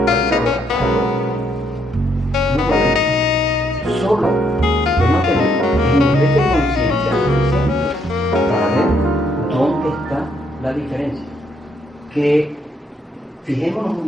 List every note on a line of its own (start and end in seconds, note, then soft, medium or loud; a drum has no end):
0.00 0.76 B1 medium
0.00 0.27 G#3 medium
0.00 0.27 C#4 medium
0.00 0.28 F#4 medium
0.00 0.28 A#4 medium
0.07 0.29 F4 medium
0.30 0.42 A#3 medium
0.30 0.42 D#4 medium
0.30 0.37 D#4 medium
0.30 0.42 G#4 medium
0.30 0.42 B4 medium
0.46 0.56 C#4 medium
0.70 1.40 B3 medium
0.80 1.90 B1 medium
0.80 1.86 G#3 medium
0.80 1.86 C#4 soft
0.80 1.86 F#4 soft
0.80 1.87 A#4 medium
1.93 2.90 F#1 medium
2.34 2.56 C#4 medium
2.58 2.72 B3 medium
2.70 2.92 G#3 medium
2.70 2.92 C#4 medium
2.70 2.94 D#4 medium
2.70 2.92 F#4 medium
2.70 2.92 A#4 medium
2.93 3.06 A#1 medium
2.93 4.04 D#4 medium
3.07 3.79 B1 medium
3.83 4.18 A#1 medium
3.83 4.06 F#3 soft
3.83 4.06 B3 soft
3.83 4.06 F4 soft
3.83 4.06 G#4 soft
4.20 4.57 B1 medium
4.20 5.27 G#3 medium
4.20 5.27 C#4 soft
4.20 5.27 F#4 medium
4.20 5.28 A#4 medium
4.58 4.95 D#2 medium
4.63 4.84 G#4 medium
4.86 5.02 F4 medium
4.96 5.33 F2 medium
4.96 5.23 F#4 medium
5.24 5.41 F4 medium
5.34 5.71 F#2 medium
5.34 5.56 G3 medium
5.34 5.57 C4 soft
5.34 5.57 F4 soft
5.34 5.57 A4 medium
5.39 5.61 D#4 medium
5.59 5.79 F#3 medium
5.59 6.40 G#3 medium
5.59 6.40 C#4 medium
5.59 6.40 F#4 soft
5.59 6.40 A#4 medium
5.72 6.09 D#2 medium
5.78 5.99 A#3 medium
6.00 6.16 C#4 medium
6.10 6.47 C#2 medium
6.15 6.40 D#4 medium
6.38 6.55 F#4 medium
6.48 6.85 B1 medium
6.54 6.77 F4 medium
6.76 6.92 D#4 medium
6.86 7.23 A#1 medium
6.90 7.13 C#4 medium
7.11 7.61 F#3 medium
7.11 7.61 B3 medium
7.11 7.30 B3 medium
7.11 7.61 F4 soft
7.11 7.61 G#4 medium
7.24 7.62 C#2 medium
7.28 7.51 A#3 medium
7.52 7.70 B3 medium
7.63 7.87 D#2 medium
7.68 7.92 C#4 medium
7.89 muted upright bass stroke soft
7.94 8.10 F#3 soft
8.04 8.44 F2 medium
8.09 8.34 A#3 medium
8.32 8.71 G#3 medium
8.32 8.72 C#4 medium
8.32 8.52 C#4 medium
8.32 8.72 F#4 medium
8.32 8.72 A#4 medium
8.45 8.88 F#2 medium
8.50 8.84 D#4 medium
8.75 8.77 D#2 medium
8.75 12.26 D#2 medium
8.75 8.89 G3 soft
8.75 8.89 C4 medium
8.75 8.89 F4 medium
8.75 8.89 A4 medium
8.85 12.32 D#2 medium
8.85 12.32 D#3 soft
8.91 12.39 G3 medium
8.97 12.44 D3 soft
9.04 12.51 F4 medium
9.36 12.79 A4 soft
9.43 12.86 C5 soft
9.51 12.95 D#5 soft
9.60 13.04 G5 soft
9.70 13.14 A#5 soft
9.81 13.25 D6 soft
9.93 13.32 F6 soft
10.05 13.38 A6 soft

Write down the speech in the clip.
parece ahora paradójico, no lo es. Solo que no tenemos el nivel de conciencia suficiente para ver dónde está la diferencia. Que fijémonos un